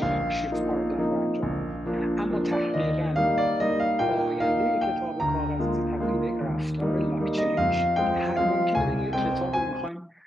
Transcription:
<<
  \new Staff \with { instrumentName = "Grand piano" } { \time 3/4 \key ees \major \tempo 4 = 148 f''2.~ | f''2 r8 d''8 | ees''4 f''8 d''8 ees''8 f''8 | g''4 f''4 g''4 |
bes''2.~ | bes''2 r8 ees''8 | f''4 g''4 f''4 | aes''4 g''4 aes''4 | }
  \new Staff \with { instrumentName = "Grand piano" } { \time 3/4 \key ees \major bes,,4 <f bes ees'>4 <f bes ees'>4 | bes,,4 <f bes d'>4 <f bes d'>4 | ees,4 <g bes ees'>4 <g bes ees'>4 | bes,4 <bes ees'>2 |
d,4 <aes bes f'>4 <aes bes f'>4 | ees,4 <g bes ees'>4 <g bes ees'>4 | f,4 <f aes c'>4 <f aes c'>4 | c,4 <aes c'>2 | }
>>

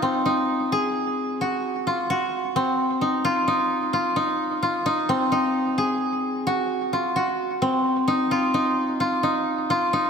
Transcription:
\new Staff \with { instrumentName = "Koto" } { \time 11/8 \key aes \mixolydian \tempo 4 = 130 c'8 ees'4 aes'4 r8 ges'4 f'8 ges'4 | c'4 ees'8 f'8 ees'4 f'8 ees'4 f'8 ees'8 | c'8 ees'4 aes'4 r8 ges'4 f'8 ges'4 | c'4 ees'8 f'8 ees'4 f'8 ees'4 f'8 ees'8 | }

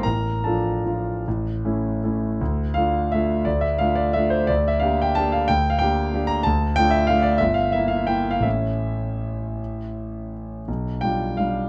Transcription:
\new Staff \with { instrumentName = "Grand piano" } { \time 3/4 \key d \minor \tempo 4 = 168 << { <bes' bes''>4 <a' a''>2~ | <a' a''>2~ <a' a''>8 r8 | r4 f''4 e''4 | d''8 e''8 f''8 d''8 e''8 c''8 |
\tuplet 3/2 { d''4 e''8 f''4 g''8 } a''8 f''8 | \tuplet 3/2 { g''4 f''8 } g''4. bes''8 | a''4 g''8 e''8 f''8 d''8 | e''8 f''8 e''8 f''8 \tuplet 3/2 { g''4 f''8 } |
e''2.~ | e''2 r4 | r4 g''4 f''4 | } \\ { a,,4 <f d' f'>4 <f d' f'>4 | a,,4 <a cis' e'>4 <a cis' e'>4 | d,4 <a d' f'>4 <a d' f'>4 | d,4 <a d' f'>4 <a d' f'>4 |
d,4 <bes d' g'>4 <bes d' g'>4 | d,4 <bes d' g'>4 <bes d' g'>4 | d,4 <a d' f'>4 <a d' f'>4 | g,,4 <bes e'>4 <bes e'>4 |
<a,, a cis' e'>2.~ | <a,, a cis' e'>2. | b,,4 <g d' f'>4 <g d' f'>4 | } >> }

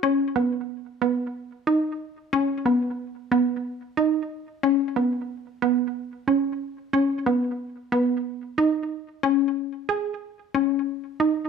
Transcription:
\new Staff \with { instrumentName = "Synth arpeggio sound" } { \time 7/8 \key b \major \tempo 4 = 91 cis'8 b4 b4 dis'4 | cis'8 b4 b4 dis'4 | cis'8 b4 b4 cis'4 | cis'8 b4 b4 dis'4 |
cis'4 gis'4 cis'4 dis'8 | }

